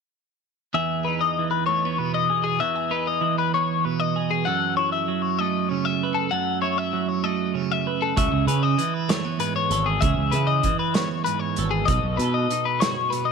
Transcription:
0.74 E2 G#4 E5
1.05 D#4 B4
1.21 D#5
1.39 E3
1.51 B4
1.66 A3 C#5
1.85 B3
1.98 B2 B4
2.14 D#5
2.30 G#4
2.44 G#4
2.60 E2 F#4 E5
2.76 G#4
2.91 D#4 B4
3.07 D#5
3.21 E3
3.38 B4
3.54 B3 C#5
3.85 B2 B4
4.00 D#5
4.16 G#4
4.31 G#4
4.45 F#2 A4 F#5
4.77 E4 C#5
4.92 E5
5.08 F#3
5.22 C#5
5.39 A3 D#5
5.69 C#3 C#5
5.85 E5
6.03 B4
6.15 A4
6.31 F#2 A4 F#5
6.62 E4 C#5
6.78 E5
6.93 F#3
7.09 C#5
7.24 A3 D#5
7.54 C#3 C#5
7.72 E5
7.87 B4
8.02 A4
8.16 C#2 C#3 F#4 E5, kick, closed hi-hat
8.32 C#2 G#4
8.47 C#3 C#4 B4, closed hi-hat
8.63 E4 D#5
8.78 E3, closed hi-hat
8.94 B4
9.09 A3 C#5, snare, closed hi-hat
9.25 B3
9.39 G#2 B4, closed hi-hat
9.56 C#5
9.70 G#1 A4, closed hi-hat
9.86 G#4
10.01 C#2 C#3 G#4 E5, kick, closed hi-hat
10.18 C#2
10.31 C#3 E4 B4, closed hi-hat
10.47 D#5
10.63 E3, kick, closed hi-hat
10.79 B4
10.94 B3 C#5, snare, closed hi-hat
11.24 G#2 B4, closed hi-hat
11.39 C#5
11.56 G#1 A4, closed hi-hat
11.71 G#4
11.86 B1 B2 D#4 F#4 D#5, kick, closed hi-hat
11.90 A4
12.03 B1
12.17 B2 B4, closed hi-hat
12.21 A4
12.34 D#5
12.50 D#4, closed hi-hat
12.65 B4
12.80 F#4 C#5, snare, closed hi-hat
13.10 B2 B4, closed hi-hat
13.25 D#5

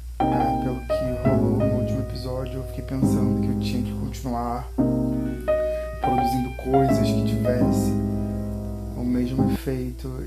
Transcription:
0.20 C3 A#3 D#4 G5
0.31 G#5
0.40 G5
0.90 D#5
1.25 A2 G#3 C#4 E5
1.60 D#5
3.02 G#2 G3 C4
4.78 C3 A#3 D#4
5.48 D#5
6.04 G5
6.18 G5
6.74 F5
6.89 A2 G#3 C#4 E5
7.45 D#5
7.60 G#2 G3 C4
9.38 G#2 G3 C4

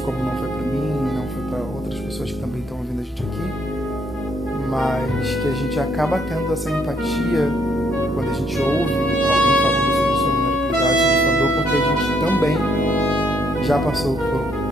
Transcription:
Already playing: G#1 F3 G#3 C4 G#4
3.18 G#1 G#2 D#3 G#3 C4 G#4
4.13 G#3 G#4
4.45 G#3 G#4
4.76 A#3 A#4
5.06 G#2 B3 B4
6.02 B3 B4
6.34 B3 B4
6.66 D#4 D#5
6.97 G#1 F#3 A#3 A#4
7.91 C#4 C#5
8.21 A#3 A#4
8.53 C#4 C#5
8.85 C#4 C#5
10.70 G#1 E3 B3 E4 E5
11.64 E3 B3 B4
11.95 B3 B4
12.25 B3 B4
12.56 E3 G#3 B3 G#4
13.53 B2 E3 B3 B4
13.86 B3 B4
14.17 A#3 A#4
14.51 G#1 G#2 D#3 G#3 C4 G#4
14.59 G#2

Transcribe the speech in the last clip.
como não foi para mim, não foi para outras pessoas que também estão ouvindo a gente aqui, mas que a gente acaba tendo essa empatia quando a gente ouve alguém falando sobre sua vulnerabilidade, sobre sua dor, porque a gente também já passou por